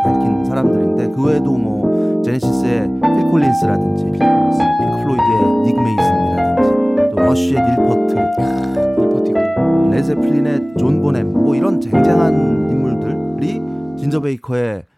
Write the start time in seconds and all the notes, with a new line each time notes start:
Already playing: G5
0.05 C2
0.63 F3 G3 A3 D#4
1.24 C2
1.83 F3 G3 A3 D#4
2.43 C2
3.01 E3 A#3 C4 D4 A5
3.41 G5
3.61 G1
4.20 E3 A#3 C4 D4 G5
4.60 G#5
4.79 A#1
5.19 A#5
5.38 G#3 A#3 C4 D4
5.78 A#5
5.98 F1 G#5
6.38 F5
6.57 G#3 A#3 C4 D4 C5
6.97 D5
7.17 F2 D#5
7.56 F5
7.77 G3 A3 D#4 F4
8.17 F5
8.37 C2
8.76 D5
8.97 G3 A3 D#4 F4
9.35 E5
9.56 C2 E3
10.16 A#3 C4 D4 E4
10.76 G1
11.34 A#3 C4 D4 E4
11.93 F2 D#3 A3 G4 F5